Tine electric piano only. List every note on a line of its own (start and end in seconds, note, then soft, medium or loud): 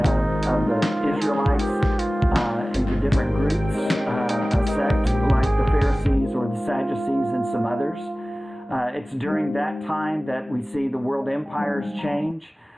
0.04 0.40 G#3 medium
0.04 0.40 D#4 medium
0.04 0.41 F4 medium
0.04 0.42 A#4 medium
0.08 0.42 C5 medium
0.66 1.20 G#3 medium
0.66 1.21 D#4 medium
0.66 1.21 F4 medium
0.66 1.22 A#4 medium
0.71 0.74 C#5 medium
0.78 1.26 D#5 medium
1.58 2.56 G#3 medium
1.58 2.56 D#4 medium
1.58 2.57 F4 medium
1.58 2.57 A#4 medium
1.63 1.69 B4 medium
1.69 2.61 C5 medium
3.12 3.48 G#3 medium
3.12 3.48 D#4 medium
3.12 3.49 G4 medium
3.12 3.50 A#4 medium
3.16 3.50 C5 loud
3.75 4.28 G#3 medium
3.75 4.28 D#4 medium
3.75 4.29 G4 medium
3.75 4.30 A#4 medium
3.79 3.82 C#5 medium
3.86 4.33 D#5 medium
4.65 5.63 G#3 medium
4.65 5.64 D#4 medium
4.65 5.64 G4 medium
4.65 5.65 A#4 medium
4.70 4.76 B4 medium
4.76 5.69 C5 medium
6.17 9.22 G#3 medium
6.17 9.23 D#4 medium
6.21 9.24 F4 medium
6.21 9.25 A#4 medium
6.26 9.27 C5 medium
9.25 9.34 G3 medium
9.25 11.54 D#4 medium
9.29 11.56 G#3 medium
9.29 11.55 G4 medium
9.29 11.56 C5 medium
9.34 11.58 F5 medium
11.22 11.44 D#5 medium
11.46 11.58 G5 medium
11.58 12.31 G3 soft
11.58 12.31 G#3 soft
11.58 12.31 D#4 soft
11.58 12.31 C5 soft
11.58 11.95 G#5 medium
11.62 12.31 F5 medium
11.99 12.31 A#5 medium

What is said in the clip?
uh, of the Israelites uh, into different groups, uh, a sect like the Pharisees or the Sadducees and some others. Uh, it's during that time that we see the world empires change.